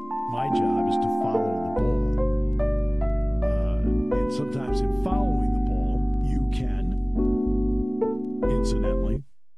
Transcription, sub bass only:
1.77 3.30 G1 loud
3.29 4.00 A1 medium
4.12 4.24 F#1 medium
4.68 5.04 F#1 loud
5.10 6.57 G1 loud
6.62 7.34 F#1 medium
7.45 7.81 G1 medium
8.43 9.17 F1 loud

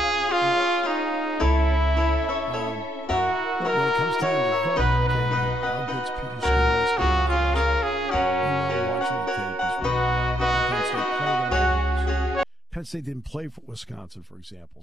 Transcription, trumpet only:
0.00 0.33 G#4 loud
0.32 0.88 F4 loud
0.87 1.45 D#4 medium
1.43 2.85 E4 medium
3.14 3.64 F#4 medium
3.68 4.19 A#4 loud
4.23 4.74 C#5 medium
4.79 5.07 B4 medium
5.08 5.85 B4 medium
6.43 7.00 A#4 loud
6.98 7.28 F#4 loud
7.28 7.56 F4 medium
7.55 7.84 A#4 medium
7.83 8.12 G#4 medium
8.11 9.25 C#4 medium
9.81 10.34 F#4 loud
10.40 10.74 F#4 loud
10.72 10.97 G#4 loud
10.95 11.51 F#4 medium
11.51 12.04 F#4 medium
12.36 12.43 C#5 medium

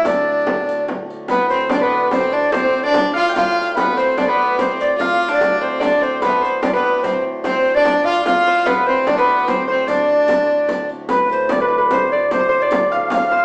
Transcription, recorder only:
0.05 0.84 D5 medium
1.31 1.49 B4 medium
1.50 1.69 C5 medium
1.72 1.85 D5 loud
1.84 2.11 B4 medium
2.12 2.17 D5 medium
2.16 2.35 C5 medium
2.33 2.53 D5 medium
2.52 2.85 C5 medium
2.83 3.14 D5 loud
3.15 3.34 F5 loud
3.36 3.74 F5 medium
3.77 3.96 B4 medium
3.97 4.16 C5 medium
4.20 4.31 D5 medium
4.29 4.59 B4 medium
4.60 4.66 C5 medium
4.81 5.03 D5 medium
5.02 5.31 F5 medium
5.33 5.60 D5 medium
5.62 5.68 C5 medium
5.83 6.05 D5 medium
6.04 6.23 C5 medium
6.24 6.42 B4 medium
6.45 6.63 C5 medium
6.64 6.73 D5 medium
6.74 7.05 B4 medium
7.03 7.24 C5 medium
7.45 7.76 C5 medium
7.75 8.06 D5 loud
8.05 8.24 F5 loud
8.24 8.68 F5 medium
8.66 8.88 B4 medium
8.87 9.09 C5 medium
9.07 9.17 D5 medium
9.17 9.46 B4 medium
9.47 9.66 C5 medium
9.67 9.89 C5 medium
9.88 10.89 D5 medium
11.12 11.29 B4 medium
11.32 11.54 C5 medium
11.53 11.62 D5 loud
11.61 11.90 B4 medium
11.91 12.13 C5 medium
12.12 12.33 D5 medium
12.31 12.63 C5 medium
12.62 12.91 D5 loud
12.92 13.10 F5 loud
13.13 13.44 F5 loud

